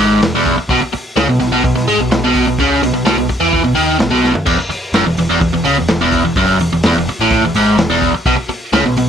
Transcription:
0.00 picked electric bass G#1, overdriven electric guitar G#2
0.22 picked electric bass E1, overdriven electric guitar E2, snare, open hi-hat
0.35 picked electric bass E1, overdriven electric guitar E2
0.45 kick, open hi-hat
0.58 muted overdriven electric guitar stroke, muted picked electric bass stroke
0.69 picked electric bass B1, overdriven electric guitar B2, kick, open hi-hat
0.82 muted overdriven electric guitar stroke, muted picked electric bass stroke
0.93 muted overdriven electric guitar stroke, muted picked electric bass stroke, open hi-hat
1.16 picked electric bass C#2, overdriven electric guitar C#3, snare, open hi-hat
1.29 picked electric bass B1, overdriven electric guitar B2
1.40 picked electric bass B1, overdriven electric guitar B2, snare, open hi-hat
1.52 picked electric bass B1, overdriven electric guitar B2
1.64 picked electric bass B1, overdriven electric guitar B2, kick, open hi-hat
1.75 picked electric bass B1, overdriven electric guitar B2, snare
1.86 picked electric bass G#2, overdriven electric guitar G#3, open hi-hat
1.98 picked electric bass B1, overdriven electric guitar B2
2.09 picked electric bass B1, overdriven electric guitar B2, snare, open hi-hat
2.21 picked electric bass B1, overdriven electric guitar B2
2.35 kick, open hi-hat
2.45 picked electric bass B1, overdriven electric guitar B2
2.59 picked electric bass C#2, overdriven electric guitar C#3, kick, open hi-hat
2.82 picked electric bass B1, overdriven electric guitar B2, open hi-hat
2.93 picked electric bass B1, overdriven electric guitar B2
3.05 picked electric bass B1, overdriven electric guitar B2, snare, open hi-hat
3.18 picked electric bass B1, overdriven electric guitar B2
3.29 muted picked electric bass stroke, muted overdriven electric guitar stroke, kick, open hi-hat
3.40 picked electric bass E2, overdriven electric guitar E3
3.53 kick, open hi-hat
3.64 picked electric bass B1, overdriven electric guitar B2
3.75 picked electric bass D#2, overdriven electric guitar D#3, open hi-hat
3.99 picked electric bass B1, overdriven electric guitar B2, snare, open hi-hat
4.10 picked electric bass B1, overdriven electric guitar B2
4.24 snare
4.34 muted overdriven electric guitar stroke, muted picked electric bass stroke, floor tom
4.46 picked electric bass E1, overdriven electric guitar E2, kick, crash
4.58 muted picked electric bass stroke, muted overdriven electric guitar stroke
4.69 muted picked electric bass stroke, muted overdriven electric guitar stroke, open hi-hat
4.93 picked electric bass F#1, overdriven electric guitar F#2, snare, open hi-hat
5.06 picked electric bass E1, overdriven electric guitar E2
5.17 picked electric bass E1, overdriven electric guitar E2, open hi-hat
5.30 picked electric bass E1, overdriven electric guitar E2
5.41 picked electric bass E1, overdriven electric guitar E2, kick, open hi-hat
5.53 picked electric bass E1, overdriven electric guitar E2
5.65 picked electric bass C#2, overdriven electric guitar C#3, open hi-hat
5.78 picked electric bass E1, overdriven electric guitar E2
5.88 picked electric bass E1, overdriven electric guitar E2, snare, open hi-hat
6.01 picked electric bass E1, overdriven electric guitar E2
6.12 kick, open hi-hat
6.25 picked electric bass E1, overdriven electric guitar E2
6.36 picked electric bass F#1, overdriven electric guitar F#2, kick, open hi-hat
6.59 picked electric bass E1, overdriven electric guitar E2, open hi-hat
6.72 picked electric bass E1, overdriven electric guitar E2
6.83 picked electric bass E1, overdriven electric guitar E2, snare, open hi-hat
6.97 picked electric bass E1, overdriven electric guitar E2
7.07 muted overdriven electric guitar stroke, muted picked electric bass stroke, open hi-hat
7.20 picked electric bass A1, overdriven electric guitar A2
7.31 kick, open hi-hat
7.42 picked electric bass E1, overdriven electric guitar E2
7.54 picked electric bass G#1, overdriven electric guitar G#2, open hi-hat
7.78 picked electric bass E1, overdriven electric guitar E2, snare, open hi-hat
7.90 picked electric bass E1, overdriven electric guitar E2
8.02 kick, open hi-hat
8.13 muted picked electric bass stroke, muted overdriven electric guitar stroke
8.26 picked electric bass B1, overdriven electric guitar B2, kick, open hi-hat
8.36 muted overdriven electric guitar stroke, muted picked electric bass stroke
8.49 muted picked electric bass stroke, muted overdriven electric guitar stroke, open hi-hat
8.73 picked electric bass C#2, overdriven electric guitar C#3, snare, open hi-hat
8.85 picked electric bass B1, overdriven electric guitar B2
8.96 picked electric bass B1, overdriven electric guitar B2, open hi-hat

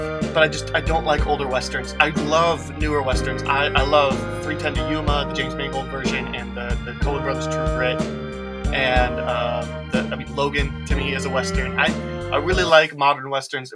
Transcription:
Already playing: fingered electric bass D#2, upright piano D#3 A#3 D4 D#4 G4 A#4, tenor saxophone D#3, tonewheel organ A#4 D5 G5 D6
0.21 fingered electric bass D2, tenor saxophone C3, snare, closed hi-hat
0.54 fingered electric bass G#1, closed hi-hat
0.86 fingered electric bass A#1, tenor saxophone A#2, kick, closed hi-hat
1.18 fingered electric bass C2, upright piano C3 A#3 C4 D4 G4 A#4, tenor saxophone C3, tonewheel organ C6, kick, closed hi-hat
1.25 upright piano D#4
1.51 closed hi-hat
1.84 closed hi-hat
2.14 fingered electric bass D#2, upright piano D#3 A#3 C#4 D#4 F4 G4, tonewheel organ C#5 F5 D#6, snare, closed hi-hat
2.49 fingered electric bass F1, closed hi-hat
2.80 fingered electric bass G1, kick, closed hi-hat
3.12 fingered electric bass G#1, upright piano G#2 D#3 B3 D#4 G4 C5, tenor saxophone G3, tonewheel organ C5 D#5 G5, kick, closed hi-hat
3.19 upright piano C4
3.45 closed hi-hat
3.77 kick, closed hi-hat
4.10 fingered electric bass G#1, upright piano B2 G#3 B3 D#4 F4 G#4, tenor saxophone F3, tonewheel organ B4 F5 G#5, snare, closed hi-hat
4.42 fingered electric bass G1, closed hi-hat
4.75 fingered electric bass G#1, tenor saxophone D#3, kick, closed hi-hat
5.01 tenor saxophone F3
5.07 fingered electric bass A#1, upright piano A#2 G3 A#3 D#4 G4 A#4, tenor saxophone D#3, tonewheel organ A#4 D#5 G5 D#6, kick, closed hi-hat
5.40 closed hi-hat
5.73 closed hi-hat
6.04 fingered electric bass A#1, upright piano A#2 A#3 D4 F4 G#4 A#4, tonewheel organ F5 G#5 D6, snare, closed hi-hat
6.37 fingered electric bass C2, closed hi-hat
6.70 fingered electric bass D2, kick, closed hi-hat
7.00 fingered electric bass D#2, upright piano D#3 A#3 D4 G4 G#4, tonewheel organ G5 D6, kick, closed hi-hat
7.05 tenor saxophone D#3
7.10 upright piano A#4
7.34 closed hi-hat
7.66 kick, closed hi-hat
7.99 fingered electric bass D2, tenor saxophone C3, snare, clap, closed hi-hat
8.32 fingered electric bass C2, closed hi-hat
8.64 fingered electric bass D2, tenor saxophone D3, kick, closed hi-hat
8.94 fingered electric bass D#2, upright piano D#3 A#3 C4 D#4 G4 A#4, tenor saxophone D#3, tonewheel organ C6, kick, closed hi-hat
9.29 closed hi-hat
9.61 snare, closed hi-hat
9.93 fingered electric bass D2, snare, clap, closed hi-hat
10.26 fingered electric bass D2, closed hi-hat
10.58 fingered electric bass D#2, kick, closed hi-hat
10.89 fingered electric bass F2, tenor saxophone G3, upright piano A3 C4 D#4 F4 G#4, tonewheel organ A4 F5, kick, closed hi-hat
10.98 upright piano A4
11.23 closed hi-hat
11.54 kick, closed hi-hat
11.81 tenor saxophone E3
11.87 fingered electric bass D#2, tenor saxophone F3, snare, clap, closed hi-hat
12.20 fingered electric bass G1, closed hi-hat
12.52 fingered electric bass A1, tenor saxophone D#3, kick, closed hi-hat

